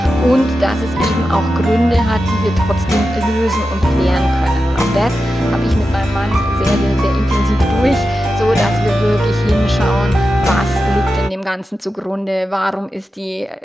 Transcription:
<<
  \new Staff \with { instrumentName = "Grand piano" } { \time 12/8 \key d \dorian \tempo 4. = 64 d''4 r8 <b'' c'''>8 bes''8 f''8 bes''8 c'''8 bes''8 f''8 bes''8 <b'' c'''>8 | bes''8 g''8 bes''8 c'''2 r8 <cis''' d'''>4 cis'''8 c'''8 | g''8 f''8 g''8 f''8 d''8 bes'8 d''8 bes'8 g'8 f'8 g'8 a'8 | }
  \new Staff \with { instrumentName = "Grand piano" } { \time 12/8 \key d \dorian <e fis c'>2 <e fis c'>8 r2. r8 | <e bes d'>8 r2 <e bes d'>8 r2. | <f a b>8 r1 r4. | }
  \new Staff \with { instrumentName = "Tonewheel organ" } { \time 12/8 \key d \dorian <a d' fis' c''>1. | <c' e' g' bes'>1. | <b d' f' g'>1. | }
  \new Staff \with { instrumentName = "Clean electric guitar" } { \time 12/8 \key d \dorian <d a c' fis'>8 r4 <d a c' fis'>8 r2 r8 <d a c' fis'>8 r4 | <c g bes e'>8 r4 <c g bes e'>8 r2 r8 <c g bes e'>8 r4 | <g, f b d'>8 r4 <g, f b d'>8 r2 r8 <g, f b d'>8 r4 | }
  \new Staff \with { instrumentName = "Fingered electric bass" } { \clef bass \time 12/8 \key d \dorian d,4. e,4. fis,4. d,4. | c,4. bes,,4. g,,4. c,4. | g,,4. a,,4. b,,4. c,4. | }
  \new DrumStaff \with { instrumentName = "Drums" } \drummode { \time 12/8 <bd cymr>8 cymr8 cymr8 <cymr sn>8 cymr8 cymr8 <bd cymr>8 cymr8 <bd cymr>8 <cymr sn>8 cymr8 <cymr sn>8 | <bd cymr>8 cymr8 cymr8 <cymr sn>8 cymr8 cymr8 <bd cymr>8 cymr8 <bd cymr sn>8 <cymr sn>8 cymr8 <cymr sn>8 | <bd cymr>8 cymr8 cymr8 <cymr sn>8 cymr8 cymr8 <bd cymr>8 cymr8 <bd cymr>8 <cymr sn>8 cymr8 cymr8 | }
>>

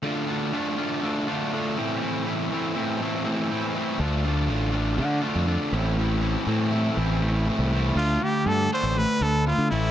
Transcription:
<<
  \new Staff \with { instrumentName = "Trumpet" } { \time 4/4 \key d \minor \tempo 4 = 121 r1 | r1 | r1 | r1 |
f'8 g'8 a'8 c''8 b'8 a'8 f'8 e'8 | }
  \new Staff \with { instrumentName = "Distorted electric guitar" } { \time 4/4 \key d \minor <d a d' f'>8 <a d' f'>8 <d a d' f'>8 <d a d' f'>8 <d a d' f'>8 <d a d' f'>8 <d a d' f'>8 <a, e a c' e'>8 | <a, e a c' e'>8 <a c' e'>8 <e a c' e'>8 <a, e a c' e'>8 <e a c' e'>8 <a, e a c' e'>8 <e a c' e'>8 <a c' e'>8 | <d a d' f'>8 <a d' f'>8 <d a d' f'>8 <d a d' f'>8 <d a d' f'>8 <d a d' f'>8 <d a d' f'>8 <a, e a c' e'>8 | <a, e a c' e'>8 <a c' e'>8 <e a c' e'>8 <a, e a c' e'>8 <e a c' e'>8 <a, e a c' e'>8 <e a c' e'>8 <a c' e'>8 |
<d a d'>8 <d a>8 <d a>8 <d a d'>8 <d a>8 <d a>8 <d a>8 <a, e a>8 | }
  \new Staff \with { instrumentName = "Fingered electric bass" } { \clef bass \time 4/4 \key d \minor r1 | r1 | d,4 a,,4 d8 r16 f,8 r16 a,,8~ | a,,4 a,4 a,,4~ a,,16 c,8. |
d,8 r8 g,8 r16 a,,8 r16 d,8. d16 a,,8 | }
>>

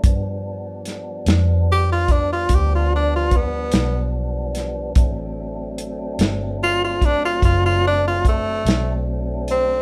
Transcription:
<<
  \new Staff \with { instrumentName = "Tenor saxophone" } { \time 12/8 \key g \major \tempo 4. = 49 r2 g'16 f'16 d'16 f'16 g'16 f'16 d'16 f'16 b4 r4 | r2 f'16 f'16 d'16 f'16 f'16 f'16 d'16 f'16 a4 r8 c'8 | }
  \new Staff \with { instrumentName = "Tonewheel organ" } { \time 12/8 \key g \major <f g b d'>1. | <fis a c' d'>1. | }
  \new Staff \with { instrumentName = "Fingered electric bass" } { \clef bass \time 12/8 \key g \major g,4. f,4. d,4. b,,4. | a,,4. g,,4. fis,,4. b,,4. | }
  \new DrumStaff \with { instrumentName = "Drums" } \drummode { \time 12/8 <hh bd>4 <hh sn>8 <hh sn>4 <hh bd>8 <hh bd>4 <hh bd>8 <hh sn>4 <hh sn>8 | <hh bd>4 hh8 <hh sn>4 <hh bd>8 <hh bd>4 <hh bd>8 <hh sn>4 hh8 | }
>>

